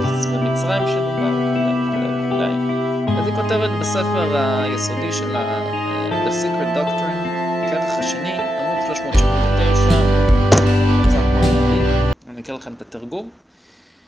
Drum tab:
RD |--------|--------|--------|x-x-x-x-|
TB |--------|--------|--------|--x---x-|
SD |--------|--------|--------|--o---o-|
BD |--------|--------|--------|o--o-o--|